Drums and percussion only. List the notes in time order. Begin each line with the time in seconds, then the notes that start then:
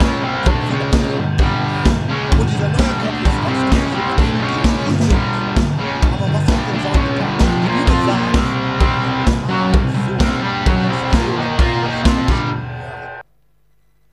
0.00 kick, snare, crash
0.46 kick, crash
0.93 kick, snare, crash
1.38 kick, crash
1.85 kick, snare, crash
2.32 kick, crash
2.79 kick, snare, crash
3.25 kick, crash
3.72 kick, snare, crash
4.18 kick, crash
4.64 kick, snare, crash
4.88 snare
5.00 snare
5.11 kick, crash
5.56 kick, snare, crash
6.02 kick, crash
6.48 kick, snare, crash
6.94 kick, crash
7.39 kick, snare, crash
7.87 kick, crash
8.34 kick, snare, crash
8.80 kick, crash
9.27 kick, snare, crash
9.73 kick, crash
10.20 kick, snare, crash
10.66 kick, crash
11.13 kick, snare, crash
11.59 kick, crash
12.05 kick, snare, crash
12.28 kick, crash